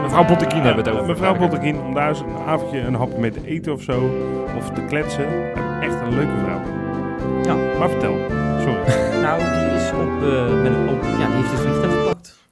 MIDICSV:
0, 0, Header, 1, 7, 480
1, 0, Start_track
1, 0, Key_signature, 0, "major"
1, 0, Tempo, 546946
1, 557, Time_signature, 2, 2, 24, 8
1, 10644, End_track
2, 0, Start_track
2, 0, Title_t, "Trumpet section"
2, 0, Program_c, 0, 61
2, 323, Note_on_c, 0, 79, 55
2, 408, Note_off_c, 0, 79, 0
2, 792, Note_on_c, 0, 79, 56
2, 880, Note_off_c, 0, 79, 0
2, 1281, Note_on_c, 0, 79, 43
2, 1367, Note_off_c, 0, 79, 0
2, 1755, Note_on_c, 0, 79, 42
2, 1842, Note_off_c, 0, 79, 0
2, 2241, Note_on_c, 0, 79, 44
2, 2327, Note_off_c, 0, 79, 0
2, 2722, Note_on_c, 0, 79, 46
2, 2808, Note_off_c, 0, 79, 0
2, 3203, Note_on_c, 0, 79, 41
2, 3288, Note_off_c, 0, 79, 0
2, 3439, Note_on_c, 0, 72, 97
2, 3886, Note_off_c, 0, 72, 0
2, 3923, Note_on_c, 0, 74, 91
2, 4154, Note_on_c, 0, 76, 95
2, 4162, Note_off_c, 0, 74, 0
2, 4263, Note_off_c, 0, 76, 0
2, 4396, Note_on_c, 0, 74, 103
2, 4844, Note_off_c, 0, 74, 0
2, 4881, Note_on_c, 0, 71, 98
2, 5327, Note_off_c, 0, 71, 0
2, 5361, Note_on_c, 0, 69, 104
2, 5806, Note_off_c, 0, 69, 0
2, 5837, Note_on_c, 0, 67, 91
2, 6317, Note_on_c, 0, 72, 112
2, 6318, Note_off_c, 0, 67, 0
2, 7242, Note_off_c, 0, 72, 0
2, 7280, Note_on_c, 0, 74, 124
2, 7759, Note_off_c, 0, 74, 0
2, 7762, Note_on_c, 0, 76, 111
2, 7869, Note_off_c, 0, 76, 0
2, 7997, Note_on_c, 0, 77, 121
2, 8105, Note_off_c, 0, 77, 0
2, 8243, Note_on_c, 0, 76, 126
2, 8687, Note_off_c, 0, 76, 0
2, 8709, Note_on_c, 0, 73, 104
2, 9160, Note_off_c, 0, 73, 0
2, 9194, Note_on_c, 0, 71, 122
2, 9670, Note_on_c, 0, 69, 118
2, 9676, Note_off_c, 0, 71, 0
2, 10119, Note_off_c, 0, 69, 0
2, 10148, Note_on_c, 0, 74, 127
2, 10644, Note_off_c, 0, 74, 0
2, 10644, End_track
3, 0, Start_track
3, 0, Title_t, "Woodwind section"
3, 0, Program_c, 1, 71
3, 0, Note_on_c, 1, 72, 71
3, 82, Note_on_c, 1, 65, 64
3, 526, Note_off_c, 1, 65, 0
3, 544, Note_off_c, 1, 72, 0
3, 554, Note_on_c, 1, 72, 66
3, 555, Note_on_c, 1, 67, 63
3, 1003, Note_off_c, 1, 67, 0
3, 1003, Note_off_c, 1, 72, 0
3, 1040, Note_on_c, 1, 71, 55
3, 1042, Note_on_c, 1, 67, 58
3, 1487, Note_off_c, 1, 67, 0
3, 1517, Note_on_c, 1, 72, 52
3, 1520, Note_off_c, 1, 71, 0
3, 1520, Note_on_c, 1, 67, 56
3, 3165, Note_off_c, 1, 67, 0
3, 3199, Note_off_c, 1, 72, 0
3, 3443, Note_on_c, 1, 67, 81
3, 3888, Note_off_c, 1, 67, 0
3, 3920, Note_on_c, 1, 71, 78
3, 4028, Note_off_c, 1, 71, 0
3, 4158, Note_on_c, 1, 72, 74
3, 4267, Note_off_c, 1, 72, 0
3, 4399, Note_on_c, 1, 71, 78
3, 4846, Note_off_c, 1, 71, 0
3, 4873, Note_on_c, 1, 65, 80
3, 5322, Note_off_c, 1, 65, 0
3, 5361, Note_on_c, 1, 65, 80
3, 5807, Note_off_c, 1, 65, 0
3, 5835, Note_on_c, 1, 64, 81
3, 6317, Note_off_c, 1, 64, 0
3, 6317, Note_on_c, 1, 67, 99
3, 7277, Note_off_c, 1, 67, 0
3, 7281, Note_on_c, 1, 69, 98
3, 7726, Note_off_c, 1, 69, 0
3, 7754, Note_on_c, 1, 72, 99
3, 7996, Note_off_c, 1, 72, 0
3, 7996, Note_on_c, 1, 74, 93
3, 8230, Note_on_c, 1, 73, 95
3, 8237, Note_off_c, 1, 74, 0
3, 8714, Note_off_c, 1, 73, 0
3, 8714, Note_on_c, 1, 67, 101
3, 9184, Note_off_c, 1, 67, 0
3, 9195, Note_on_c, 1, 67, 103
3, 9642, Note_off_c, 1, 67, 0
3, 9675, Note_on_c, 1, 65, 105
3, 10156, Note_off_c, 1, 65, 0
3, 10157, Note_on_c, 1, 69, 120
3, 10644, Note_off_c, 1, 69, 0
3, 10644, End_track
4, 0, Start_track
4, 0, Title_t, "French horn section"
4, 0, Program_c, 2, 60
4, 322, Note_on_c, 2, 72, 60
4, 324, Note_on_c, 2, 67, 66
4, 325, Note_on_c, 2, 64, 64
4, 407, Note_off_c, 2, 72, 0
4, 409, Note_off_c, 2, 67, 0
4, 410, Note_off_c, 2, 64, 0
4, 798, Note_on_c, 2, 67, 52
4, 800, Note_on_c, 2, 64, 62
4, 800, Note_on_c, 2, 72, 61
4, 884, Note_off_c, 2, 67, 0
4, 886, Note_off_c, 2, 64, 0
4, 886, Note_off_c, 2, 72, 0
4, 1283, Note_on_c, 2, 71, 48
4, 1285, Note_on_c, 2, 62, 49
4, 1285, Note_on_c, 2, 67, 49
4, 1369, Note_off_c, 2, 71, 0
4, 1370, Note_off_c, 2, 62, 0
4, 1370, Note_off_c, 2, 67, 0
4, 1767, Note_on_c, 2, 64, 46
4, 1772, Note_on_c, 2, 67, 43
4, 1772, Note_on_c, 2, 72, 41
4, 1852, Note_off_c, 2, 64, 0
4, 1856, Note_off_c, 2, 67, 0
4, 1856, Note_off_c, 2, 72, 0
4, 2245, Note_on_c, 2, 67, 41
4, 2246, Note_on_c, 2, 64, 44
4, 2247, Note_on_c, 2, 72, 47
4, 2330, Note_off_c, 2, 67, 0
4, 2331, Note_off_c, 2, 64, 0
4, 2331, Note_off_c, 2, 72, 0
4, 2725, Note_on_c, 2, 64, 42
4, 2725, Note_on_c, 2, 67, 41
4, 2727, Note_on_c, 2, 72, 40
4, 2810, Note_off_c, 2, 64, 0
4, 2810, Note_off_c, 2, 67, 0
4, 2812, Note_off_c, 2, 72, 0
4, 3204, Note_on_c, 2, 67, 41
4, 3206, Note_on_c, 2, 64, 42
4, 3207, Note_on_c, 2, 72, 41
4, 3290, Note_off_c, 2, 67, 0
4, 3291, Note_off_c, 2, 64, 0
4, 3292, Note_off_c, 2, 72, 0
4, 3682, Note_on_c, 2, 60, 64
4, 3684, Note_on_c, 2, 64, 61
4, 3685, Note_on_c, 2, 55, 61
4, 3768, Note_off_c, 2, 60, 0
4, 3770, Note_off_c, 2, 55, 0
4, 3770, Note_off_c, 2, 64, 0
4, 4162, Note_on_c, 2, 60, 64
4, 4162, Note_on_c, 2, 64, 65
4, 4164, Note_on_c, 2, 55, 69
4, 4248, Note_off_c, 2, 60, 0
4, 4248, Note_off_c, 2, 64, 0
4, 4250, Note_off_c, 2, 55, 0
4, 4644, Note_on_c, 2, 65, 65
4, 4646, Note_on_c, 2, 59, 64
4, 4648, Note_on_c, 2, 53, 61
4, 4730, Note_off_c, 2, 65, 0
4, 4731, Note_off_c, 2, 59, 0
4, 4732, Note_off_c, 2, 53, 0
4, 5119, Note_on_c, 2, 53, 68
4, 5120, Note_on_c, 2, 65, 71
4, 5121, Note_on_c, 2, 59, 62
4, 5206, Note_off_c, 2, 53, 0
4, 5206, Note_off_c, 2, 65, 0
4, 5207, Note_off_c, 2, 59, 0
4, 5596, Note_on_c, 2, 60, 71
4, 5596, Note_on_c, 2, 64, 65
4, 5597, Note_on_c, 2, 55, 70
4, 5683, Note_off_c, 2, 60, 0
4, 5683, Note_off_c, 2, 64, 0
4, 5684, Note_off_c, 2, 55, 0
4, 6079, Note_on_c, 2, 64, 75
4, 6082, Note_on_c, 2, 55, 74
4, 6084, Note_on_c, 2, 60, 73
4, 6166, Note_off_c, 2, 64, 0
4, 6168, Note_off_c, 2, 55, 0
4, 6169, Note_off_c, 2, 60, 0
4, 6555, Note_on_c, 2, 60, 71
4, 6559, Note_on_c, 2, 55, 70
4, 6559, Note_on_c, 2, 64, 72
4, 6642, Note_off_c, 2, 60, 0
4, 6645, Note_off_c, 2, 64, 0
4, 6646, Note_off_c, 2, 55, 0
4, 7039, Note_on_c, 2, 55, 75
4, 7040, Note_on_c, 2, 60, 69
4, 7040, Note_on_c, 2, 64, 74
4, 7126, Note_off_c, 2, 55, 0
4, 7126, Note_off_c, 2, 60, 0
4, 7126, Note_off_c, 2, 64, 0
4, 7522, Note_on_c, 2, 65, 69
4, 7523, Note_on_c, 2, 57, 74
4, 7526, Note_on_c, 2, 53, 74
4, 7608, Note_off_c, 2, 65, 0
4, 7609, Note_off_c, 2, 57, 0
4, 7611, Note_off_c, 2, 53, 0
4, 8006, Note_on_c, 2, 57, 79
4, 8008, Note_on_c, 2, 53, 81
4, 8009, Note_on_c, 2, 65, 82
4, 8091, Note_off_c, 2, 57, 0
4, 8092, Note_off_c, 2, 53, 0
4, 8093, Note_off_c, 2, 65, 0
4, 8480, Note_on_c, 2, 61, 79
4, 8480, Note_on_c, 2, 64, 82
4, 8483, Note_on_c, 2, 55, 77
4, 8566, Note_off_c, 2, 61, 0
4, 8566, Note_off_c, 2, 64, 0
4, 8569, Note_off_c, 2, 55, 0
4, 8952, Note_on_c, 2, 64, 78
4, 8953, Note_on_c, 2, 55, 79
4, 8955, Note_on_c, 2, 61, 85
4, 9040, Note_off_c, 2, 55, 0
4, 9040, Note_off_c, 2, 64, 0
4, 9042, Note_off_c, 2, 61, 0
4, 9432, Note_on_c, 2, 62, 77
4, 9433, Note_on_c, 2, 57, 84
4, 9433, Note_on_c, 2, 65, 81
4, 9520, Note_off_c, 2, 57, 0
4, 9520, Note_off_c, 2, 62, 0
4, 9520, Note_off_c, 2, 65, 0
4, 9907, Note_on_c, 2, 65, 82
4, 9908, Note_on_c, 2, 57, 81
4, 9909, Note_on_c, 2, 62, 79
4, 9995, Note_off_c, 2, 65, 0
4, 9996, Note_off_c, 2, 57, 0
4, 9997, Note_off_c, 2, 62, 0
4, 10390, Note_on_c, 2, 57, 77
4, 10390, Note_on_c, 2, 62, 84
4, 10391, Note_on_c, 2, 65, 81
4, 10478, Note_off_c, 2, 57, 0
4, 10478, Note_off_c, 2, 62, 0
4, 10478, Note_off_c, 2, 65, 0
4, 10644, End_track
5, 0, Start_track
5, 0, Title_t, "Trombone section"
5, 0, Program_c, 3, 61
5, 83, Note_on_c, 3, 57, 107
5, 527, Note_off_c, 3, 57, 0
5, 556, Note_on_c, 3, 55, 89
5, 1031, Note_on_c, 3, 53, 78
5, 1037, Note_off_c, 3, 55, 0
5, 1481, Note_off_c, 3, 53, 0
5, 1506, Note_on_c, 3, 52, 76
5, 3158, Note_off_c, 3, 52, 0
5, 3442, Note_on_c, 3, 60, 68
5, 3449, Note_on_c, 3, 52, 70
5, 4366, Note_off_c, 3, 60, 0
5, 4369, Note_off_c, 3, 52, 0
5, 4395, Note_on_c, 3, 53, 70
5, 4397, Note_on_c, 3, 59, 68
5, 5350, Note_on_c, 3, 52, 76
5, 5350, Note_on_c, 3, 60, 82
5, 5357, Note_off_c, 3, 53, 0
5, 5358, Note_off_c, 3, 59, 0
5, 7239, Note_off_c, 3, 60, 0
5, 7274, Note_off_c, 3, 52, 0
5, 7279, Note_on_c, 3, 57, 89
5, 7280, Note_on_c, 3, 53, 87
5, 8204, Note_off_c, 3, 53, 0
5, 8230, Note_on_c, 3, 61, 88
5, 8232, Note_on_c, 3, 55, 89
5, 8238, Note_off_c, 3, 57, 0
5, 9159, Note_off_c, 3, 61, 0
5, 9186, Note_on_c, 3, 53, 90
5, 9186, Note_on_c, 3, 62, 92
5, 9194, Note_off_c, 3, 55, 0
5, 10644, Note_off_c, 3, 53, 0
5, 10644, Note_off_c, 3, 62, 0
5, 10644, End_track
6, 0, Start_track
6, 0, Title_t, "Tuba"
6, 0, Program_c, 4, 58
6, 76, Note_on_c, 4, 31, 74
6, 431, Note_off_c, 4, 31, 0
6, 551, Note_on_c, 4, 40, 75
6, 954, Note_off_c, 4, 40, 0
6, 1039, Note_on_c, 4, 43, 65
6, 1439, Note_off_c, 4, 43, 0
6, 1519, Note_on_c, 4, 36, 59
6, 1919, Note_off_c, 4, 36, 0
6, 1999, Note_on_c, 4, 31, 51
6, 2399, Note_off_c, 4, 31, 0
6, 2481, Note_on_c, 4, 36, 55
6, 2880, Note_off_c, 4, 36, 0
6, 2954, Note_on_c, 4, 31, 52
6, 3357, Note_off_c, 4, 31, 0
6, 3432, Note_on_c, 4, 36, 72
6, 3836, Note_off_c, 4, 36, 0
6, 3917, Note_on_c, 4, 31, 73
6, 4318, Note_off_c, 4, 31, 0
6, 4389, Note_on_c, 4, 38, 74
6, 4794, Note_off_c, 4, 38, 0
6, 4866, Note_on_c, 4, 38, 78
6, 5272, Note_off_c, 4, 38, 0
6, 5355, Note_on_c, 4, 36, 92
6, 5757, Note_off_c, 4, 36, 0
6, 5836, Note_on_c, 4, 31, 78
6, 6237, Note_off_c, 4, 31, 0
6, 6318, Note_on_c, 4, 36, 91
6, 6718, Note_off_c, 4, 36, 0
6, 6800, Note_on_c, 4, 31, 88
6, 7199, Note_off_c, 4, 31, 0
6, 7272, Note_on_c, 4, 38, 105
6, 7637, Note_off_c, 4, 38, 0
6, 7757, Note_on_c, 4, 33, 89
6, 8158, Note_off_c, 4, 33, 0
6, 8235, Note_on_c, 4, 40, 91
6, 8636, Note_off_c, 4, 40, 0
6, 8706, Note_on_c, 4, 40, 91
6, 9112, Note_off_c, 4, 40, 0
6, 9191, Note_on_c, 4, 38, 109
6, 9594, Note_off_c, 4, 38, 0
6, 9669, Note_on_c, 4, 33, 110
6, 10072, Note_off_c, 4, 33, 0
6, 10151, Note_on_c, 4, 38, 102
6, 10553, Note_off_c, 4, 38, 0
6, 10644, End_track
7, 0, Start_track
7, 0, Title_t, "Drums"
7, 77, Note_on_c, 9, 35, 71
7, 77, Note_on_c, 9, 38, 60
7, 164, Note_off_c, 9, 35, 0
7, 164, Note_off_c, 9, 38, 0
7, 557, Note_on_c, 9, 35, 73
7, 557, Note_on_c, 9, 38, 77
7, 645, Note_off_c, 9, 35, 0
7, 645, Note_off_c, 9, 38, 0
7, 800, Note_on_c, 9, 38, 49
7, 888, Note_off_c, 9, 38, 0
7, 1036, Note_on_c, 9, 35, 68
7, 1036, Note_on_c, 9, 38, 69
7, 1124, Note_off_c, 9, 35, 0
7, 1124, Note_off_c, 9, 38, 0
7, 1278, Note_on_c, 9, 38, 47
7, 1366, Note_off_c, 9, 38, 0
7, 1402, Note_on_c, 9, 38, 53
7, 1490, Note_off_c, 9, 38, 0
7, 1520, Note_on_c, 9, 35, 72
7, 1520, Note_on_c, 9, 38, 68
7, 1607, Note_off_c, 9, 35, 0
7, 1607, Note_off_c, 9, 38, 0
7, 1762, Note_on_c, 9, 38, 45
7, 1849, Note_off_c, 9, 38, 0
7, 1881, Note_on_c, 9, 38, 42
7, 1968, Note_off_c, 9, 38, 0
7, 2000, Note_on_c, 9, 35, 68
7, 2000, Note_on_c, 9, 38, 51
7, 2088, Note_off_c, 9, 35, 0
7, 2088, Note_off_c, 9, 38, 0
7, 2482, Note_on_c, 9, 35, 78
7, 2482, Note_on_c, 9, 38, 53
7, 2570, Note_off_c, 9, 35, 0
7, 2570, Note_off_c, 9, 38, 0
7, 2963, Note_on_c, 9, 35, 69
7, 2963, Note_on_c, 9, 38, 63
7, 3050, Note_off_c, 9, 35, 0
7, 3050, Note_off_c, 9, 38, 0
7, 3441, Note_on_c, 9, 35, 77
7, 3441, Note_on_c, 9, 38, 72
7, 3441, Note_on_c, 9, 49, 50
7, 3529, Note_off_c, 9, 35, 0
7, 3529, Note_off_c, 9, 38, 0
7, 3529, Note_off_c, 9, 49, 0
7, 3683, Note_on_c, 9, 38, 50
7, 3771, Note_off_c, 9, 38, 0
7, 3802, Note_on_c, 9, 38, 50
7, 3889, Note_off_c, 9, 38, 0
7, 3923, Note_on_c, 9, 35, 76
7, 3923, Note_on_c, 9, 38, 75
7, 4011, Note_off_c, 9, 35, 0
7, 4011, Note_off_c, 9, 38, 0
7, 4162, Note_on_c, 9, 38, 56
7, 4249, Note_off_c, 9, 38, 0
7, 4402, Note_on_c, 9, 35, 78
7, 4402, Note_on_c, 9, 38, 76
7, 4490, Note_off_c, 9, 35, 0
7, 4490, Note_off_c, 9, 38, 0
7, 4639, Note_on_c, 9, 38, 47
7, 4727, Note_off_c, 9, 38, 0
7, 4878, Note_on_c, 9, 35, 78
7, 4878, Note_on_c, 9, 38, 69
7, 4966, Note_off_c, 9, 35, 0
7, 4966, Note_off_c, 9, 38, 0
7, 5117, Note_on_c, 9, 38, 60
7, 5205, Note_off_c, 9, 38, 0
7, 5356, Note_on_c, 9, 35, 78
7, 5356, Note_on_c, 9, 38, 76
7, 5444, Note_off_c, 9, 35, 0
7, 5444, Note_off_c, 9, 38, 0
7, 5597, Note_on_c, 9, 38, 49
7, 5685, Note_off_c, 9, 38, 0
7, 5716, Note_on_c, 9, 38, 56
7, 5804, Note_off_c, 9, 38, 0
7, 5836, Note_on_c, 9, 35, 82
7, 5836, Note_on_c, 9, 38, 73
7, 5924, Note_off_c, 9, 35, 0
7, 5924, Note_off_c, 9, 38, 0
7, 6077, Note_on_c, 9, 38, 58
7, 6165, Note_off_c, 9, 38, 0
7, 6312, Note_on_c, 9, 35, 84
7, 6312, Note_on_c, 9, 38, 77
7, 6399, Note_off_c, 9, 35, 0
7, 6399, Note_off_c, 9, 38, 0
7, 6551, Note_on_c, 9, 38, 51
7, 6639, Note_off_c, 9, 38, 0
7, 6792, Note_on_c, 9, 35, 80
7, 6792, Note_on_c, 9, 38, 78
7, 6880, Note_off_c, 9, 35, 0
7, 6880, Note_off_c, 9, 38, 0
7, 7038, Note_on_c, 9, 38, 56
7, 7125, Note_off_c, 9, 38, 0
7, 7277, Note_on_c, 9, 35, 82
7, 7277, Note_on_c, 9, 38, 80
7, 7277, Note_on_c, 9, 49, 35
7, 7364, Note_off_c, 9, 35, 0
7, 7364, Note_off_c, 9, 38, 0
7, 7364, Note_off_c, 9, 49, 0
7, 7520, Note_on_c, 9, 38, 51
7, 7608, Note_off_c, 9, 38, 0
7, 7635, Note_on_c, 9, 38, 55
7, 7723, Note_off_c, 9, 38, 0
7, 7753, Note_on_c, 9, 35, 74
7, 7753, Note_on_c, 9, 38, 74
7, 7841, Note_off_c, 9, 35, 0
7, 7841, Note_off_c, 9, 38, 0
7, 7993, Note_on_c, 9, 38, 59
7, 8081, Note_off_c, 9, 38, 0
7, 8235, Note_on_c, 9, 35, 80
7, 8235, Note_on_c, 9, 38, 74
7, 8323, Note_off_c, 9, 35, 0
7, 8323, Note_off_c, 9, 38, 0
7, 8475, Note_on_c, 9, 38, 51
7, 8562, Note_off_c, 9, 38, 0
7, 8713, Note_on_c, 9, 35, 85
7, 8713, Note_on_c, 9, 38, 88
7, 8801, Note_off_c, 9, 35, 0
7, 8801, Note_off_c, 9, 38, 0
7, 8953, Note_on_c, 9, 38, 60
7, 9041, Note_off_c, 9, 38, 0
7, 9190, Note_on_c, 9, 35, 85
7, 9190, Note_on_c, 9, 38, 78
7, 9277, Note_off_c, 9, 35, 0
7, 9277, Note_off_c, 9, 38, 0
7, 9430, Note_on_c, 9, 38, 56
7, 9518, Note_off_c, 9, 38, 0
7, 9550, Note_on_c, 9, 38, 59
7, 9638, Note_off_c, 9, 38, 0
7, 9670, Note_on_c, 9, 35, 84
7, 9670, Note_on_c, 9, 38, 77
7, 9758, Note_off_c, 9, 35, 0
7, 9758, Note_off_c, 9, 38, 0
7, 9915, Note_on_c, 9, 38, 51
7, 10003, Note_off_c, 9, 38, 0
7, 10153, Note_on_c, 9, 35, 94
7, 10153, Note_on_c, 9, 38, 70
7, 10241, Note_off_c, 9, 35, 0
7, 10241, Note_off_c, 9, 38, 0
7, 10644, End_track
0, 0, End_of_file